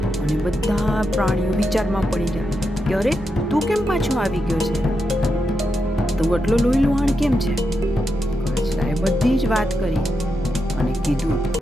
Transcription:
Already playing: F1 C3 F3 D#4 G#4
0.03 muted conga, low conga
0.14 D#3, closed hi-hat
0.29 F3, closed hi-hat
0.40 muted conga
0.53 F3, closed hi-hat, high conga
0.63 G#3 A#4, closed hi-hat
0.78 closed hi-hat, muted conga
0.88 high conga
1.03 closed hi-hat
1.13 C3 C5, closed hi-hat, muted conga
1.28 D#3, closed hi-hat, high conga, low conga
1.38 F4
1.52 G#3, muted conga
1.62 F3 D#5, closed hi-hat
1.78 closed hi-hat
1.88 C4
2.02 muted conga, low conga
2.12 D#3, closed hi-hat
2.27 F3, closed hi-hat
2.51 F3, closed hi-hat, high conga
2.62 G#3, closed hi-hat, high conga
2.76 closed hi-hat, muted conga
2.86 high conga
3.02 closed hi-hat
3.11 C3, closed hi-hat, muted conga, high conga
3.26 D#3, closed hi-hat
3.36 F4, high conga, low conga
3.51 G#3, muted conga
3.61 F3 F4 A#4, closed hi-hat
3.76 closed hi-hat
3.86 C4 G#4
4.00 muted conga, low conga
4.10 D#3, closed hi-hat
4.25 F3, closed hi-hat
4.36 muted conga
4.50 F3, closed hi-hat, high conga
4.60 G#3 A#4, closed hi-hat
4.75 closed hi-hat, muted conga
4.84 high conga
5.00 closed hi-hat
5.10 C3 C5, closed hi-hat, muted conga
5.23 D#3, closed hi-hat, high conga, low conga
5.34 F4
5.49 G#3, muted conga
5.59 F3 D#5, closed hi-hat
5.74 closed hi-hat
5.84 C4
5.98 muted conga, low conga
6.09 D#3, closed hi-hat
6.23 F3, closed hi-hat
6.48 F3, closed hi-hat, high conga
6.58 G#3, closed hi-hat, high conga
6.73 closed hi-hat, muted conga
6.83 high conga
6.98 closed hi-hat
7.08 C3, closed hi-hat, muted conga, high conga
7.22 D#3, closed hi-hat
7.32 F4, high conga, low conga
7.47 G#3, muted conga
7.57 D#1 F3 G4 A#4, closed hi-hat
7.72 closed hi-hat
7.82 C4 G4
7.96 muted conga, low conga
8.07 D#3, closed hi-hat
8.22 F3, closed hi-hat
8.33 muted conga
8.46 F3, closed hi-hat, high conga
8.57 G3 A#4, closed hi-hat
8.72 closed hi-hat, muted conga
8.82 high conga
8.96 closed hi-hat
9.06 C3 C5, closed hi-hat, muted conga
9.21 D#3, closed hi-hat, high conga, low conga
9.31 F4
9.46 G3, muted conga
9.56 F3 C#5, closed hi-hat
9.71 closed hi-hat
9.80 C4
9.96 muted conga, low conga
10.05 D#3, closed hi-hat
10.20 F3, closed hi-hat
10.45 F3, closed hi-hat, high conga
10.55 G3, closed hi-hat, high conga
10.70 closed hi-hat, muted conga
10.80 high conga
10.95 closed hi-hat
11.04 C3, closed hi-hat, muted conga, high conga
11.19 D#3, closed hi-hat
11.29 F4, high conga, low conga
11.44 G3, muted conga
11.54 F3 A#4, closed hi-hat

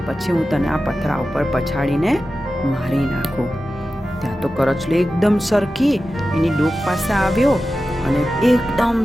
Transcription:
Already playing: G2 F3 C4
0.00 G3 A#3 A#4
0.15 F3 G3 A#3 A#4
0.33 D2 C5
0.51 F3 G3 A#3
0.61 D5
0.68 F3 G3 A#3 D#5
0.86 F2 D5
1.03 F3 A3 D4
1.15 C5
1.21 F3 A3 D4 D5
1.38 C2 C5
1.56 F3 A3 D4
1.73 F3 A3 D4
1.91 A#2 G4
2.08 F3 A#3 D4 A#4
2.26 F3 A#3 D4 A#4
2.43 F2 C5
2.61 F3 A#3 D4
2.72 D5
2.80 F3 A#3 D4 D#5
2.97 C3 F5
3.14 G3 C4 D#4
3.23 D5
3.32 G3 C4 D#4 C5
3.50 G2 G4
3.67 G3 C4 D#4
3.85 G3 C4 D#4
4.03 F2 F4
4.20 F3 A3 C4 A4
4.37 F3 A3 C4 A4
4.54 C2 C5
4.72 F3 A3 C4
4.81 D5
4.90 F3 A3 C4 C5
5.07 G2 G4
5.25 F3 G3 A#3 A4
5.31 G4
5.43 F3 G3 A#3
5.49 F4
5.55 G4
5.61 D2
5.78 F3 G3 A#3
5.96 F3 G3 A#3
6.13 G1 G2 A#4
6.31 D3 D5
6.48 A#3 F5
6.65 D4 G5
6.83 G4 D#5
7.01 D4 D5
7.18 F1 F2 C5
7.36 C3 C5
7.54 A3 C5
7.71 C4 A4
7.89 F4
8.05 C4 C5
8.23 D#1 D#2 A#4
8.41 A#2 A#4
8.59 D#3
8.77 G3 D5

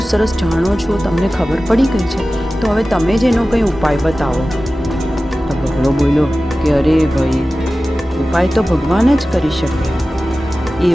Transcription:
Already playing: C#2 E3 F#3 B3 D#4 E4 F#4 A#4 B4 C#5
0.00 kick, shaker
0.33 shaker
0.51 closed hi-hat, high bongo, shaker
0.64 G#1 D#3 F#3 G#3 B3 D#4 F#4 G#4, kick, closed hi-hat, shaker
1.00 shaker
1.17 F#3 B3 D#4 A#4, cross-stick, closed hi-hat, high bongo, shaker
1.28 G#4
1.32 F#4, kick, closed hi-hat, shaker
1.66 high bongo, shaker
1.81 F#3 B3, closed hi-hat, shaker
1.87 D#4 F#4
1.99 F#4, kick, closed hi-hat, shaker
2.18 A#4, closed hi-hat
2.33 high bongo, shaker
2.51 closed hi-hat, shaker
2.65 B4, kick, cross-stick, closed hi-hat, shaker
2.85 B4, high bongo
3.00 shaker
3.17 closed hi-hat, shaker
3.31 G#1 F#3 B3 D#4 G#4, kick, closed hi-hat, shaker
3.52 high bongo, shaker
3.67 shaker
3.83 F#3 B3 D#4 A#4, cross-stick, closed hi-hat, shaker
3.99 kick, closed hi-hat, high bongo, shaker
4.18 closed hi-hat
4.33 shaker
4.50 F#3 B3 D#4 F#4, closed hi-hat, shaker
4.66 kick, closed hi-hat, high bongo, shaker
4.85 closed hi-hat, mid tom
4.98 F#3 B3 D#4 A#4, shaker
5.17 closed hi-hat, high bongo, shaker
5.33 kick, cross-stick, closed hi-hat, shaker
5.50 F#3 B3 D#4 G#4, closed hi-hat
5.67 shaker
5.84 closed hi-hat, high bongo, shaker
5.98 C#2 E3 F#3 D#4 E4 B4 D#5, kick, closed hi-hat, high bongo, shaker
6.33 shaker
6.49 F#3 D#4 E4 C#5, cross-stick, closed hi-hat, high bongo, shaker
6.66 F#4, kick, closed hi-hat, shaker
7.00 shaker
7.14 F#3 D#4, closed hi-hat
7.18 E4 A#4, high bongo, shaker
7.33 E4, kick, closed hi-hat, shaker
7.51 closed hi-hat
7.60 A#4
7.66 G#4, high bongo, shaker
7.84 closed hi-hat, shaker
7.99 kick, cross-stick, closed hi-hat, shaker
8.33 F#4, high bongo, shaker
8.51 closed hi-hat, shaker
8.64 C#2 F#3 D#4 E4, kick, closed hi-hat, shaker
8.68 B4
8.84 high bongo
9.00 shaker
9.16 F#3 D#4 E4 C#5, cross-stick, closed hi-hat, shaker
9.33 kick, closed hi-hat, shaker
9.52 high bongo
9.67 shaker
9.80 F#3 D#4
9.85 E4 A#4, closed hi-hat, shaker
9.99 kick, closed hi-hat, high bongo, shaker
10.18 closed hi-hat
10.34 shaker
10.52 closed hi-hat, shaker
10.66 kick, cross-stick, closed hi-hat, high bongo, shaker

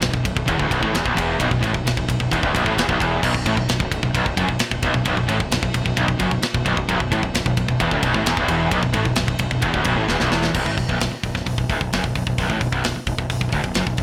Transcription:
0.01 B0 B1, snare, ride
0.14 B0 B1, kick
0.25 B0 B1, kick, ride
0.36 B0 B1, kick
0.48 E1 E2, kick, ride
0.59 D1 D2, kick
0.71 B0 B1, kick, ride
0.82 A1 A2, kick
0.94 E1 E2, snare, ride
1.05 B0 B1, kick
1.17 E1 E2, kick, ride
1.40 B0 B1, kick, ride
1.51 B0 B1, kick
1.62 A1 A2, kick, ride
1.74 B0 B1, kick
1.86 B0 B1, snare, ride
1.97 B0 B1, kick
2.08 B0 B1, kick, ride
2.20 B0 B1, kick
2.31 E1 E2, kick, ride
2.42 D1 D2, kick
2.54 B0 B1, kick, ride
2.66 A1 A2, kick
2.77 E1 E2, snare, ride
2.88 B0 B1, kick
2.99 E1 E2, kick, ride
3.22 B0 B1, kick, crash
3.34 B0 B1, kick
3.46 A1 A2, kick, ride
3.57 B0 B1, kick
3.68 B0 B1, snare, ride
3.79 B0 B1, kick
3.91 B0 B1, kick, ride
4.03 B0 B1, kick
4.14 B0 B1, kick, ride
4.26 B0 B1, kick
4.37 F#1 F#2, kick, ride
4.49 B0 B1, kick
4.59 muted overdriven electric guitar stroke, muted fingered electric bass stroke, muted distorted electric guitar stroke, snare, ride
4.71 B0 B1, kick
4.82 B0 B1, kick, ride
4.94 B0 B1, kick
5.05 B0 B1, kick, ride
5.17 B0 B1, kick
5.28 A1 A2, kick, ride
5.40 B0 B1, kick
5.51 B0 B1, snare, ride
5.62 B0 B1, kick
5.74 B0 B1, kick, ride
5.85 B0 B1, kick
5.97 B0 B1, kick, ride
6.08 B0 B1, kick
6.19 F#1 F#2, kick, ride
6.31 B0 B1, kick
6.42 muted distorted electric guitar stroke, muted fingered electric bass stroke, muted overdriven electric guitar stroke, snare, ride
6.54 B0 B1, kick
6.65 B0 B1, kick, ride
6.77 B0 B1, kick
6.88 B0 B1, kick, ride
7.00 B0 B1, kick
7.12 A1 A2, kick, ride
7.23 B0 B1, kick
7.34 B0 B1, snare, ride
7.46 B0 B1, kick
7.57 B0 B1, kick, ride
7.68 B0 B1, kick
7.80 E1 E2, kick, ride
7.91 D1 D2, kick
8.03 B0 B1, kick, ride
8.14 A1 A2, kick
8.23 E1 E2, snare, ride
8.37 B0 B1, kick
8.48 E1 E2, kick, ride
8.71 B0 B1, kick, ride
8.83 B0 B1, kick
8.93 A1 A2, kick, ride
9.05 B0 B1, kick
9.16 B0 B1, snare, ride
9.27 B0 B1, kick
9.39 B0 B1, kick, ride
9.51 B0 B1, kick
9.61 E1 E2, kick, ride
9.73 D1 D2, kick
9.84 B0 B1, kick, ride
9.96 A1 A2
10.08 E1 E2, snare
10.19 B0 B1, snare
10.31 E1 E2, snare
10.44 snare
10.54 B0 B1, kick, crash
10.65 A1 A2, kick
10.77 B0 B1, kick, open hi-hat
10.89 B0 B1, kick
11.00 B0 B1, snare, open hi-hat
11.12 muted fingered electric bass stroke, muted distorted electric guitar stroke
11.23 B0 B1, kick, open hi-hat
11.35 B0 B1, kick, snare
11.46 B0 B1, kick, open hi-hat
11.58 B0 B1, kick
11.69 D1 D2, kick, open hi-hat
11.81 B0 B1, kick
11.93 F#1 F#2, snare, open hi-hat
12.04 B0 B1, kick
12.15 B0 B1, kick, open hi-hat
12.27 B0 B1, kick
12.38 B0 B1, kick, open hi-hat
12.50 A1 A2, kick
12.61 B0 B1, kick, open hi-hat
12.72 B0 B1, kick
12.84 B0 B1, snare, open hi-hat
12.96 muted distorted electric guitar stroke, muted fingered electric bass stroke
13.06 B0 B1, kick, open hi-hat
13.18 B0 B1, kick
13.30 B0 B1, kick, open hi-hat
13.41 B0 B1, kick
13.52 D1 D2, kick, open hi-hat
13.64 B0 B1, kick
13.74 F#1 F#2, snare, open hi-hat
13.86 B0 B1, kick
13.97 B0 B1, kick, open hi-hat

